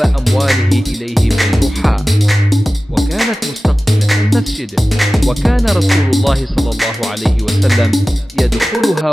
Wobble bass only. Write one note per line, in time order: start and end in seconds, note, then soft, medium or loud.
0.26 0.81 G2 loud
0.85 0.92 G1 medium
1.17 1.63 G2 medium
1.62 1.81 C2 medium
1.84 2.08 G#1 loud
2.07 2.61 G#2 loud
2.66 2.73 G#1 medium
2.89 2.95 F#1 medium
3.87 4.42 G#2 loud
4.46 4.53 G#1 medium
4.77 5.20 G#2 medium
5.23 5.34 G1 medium
5.36 5.43 G1 medium
5.45 5.69 G1 loud
5.68 6.22 G2 loud
6.27 6.34 G1 medium
6.49 6.56 F1 medium
7.48 8.03 G2 loud
8.07 8.14 G1 medium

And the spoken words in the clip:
أمواله إليه بيرحاء وكانت مستقبلة المسجد وكان رسول الله صلى الله عليه وسلم يدخلها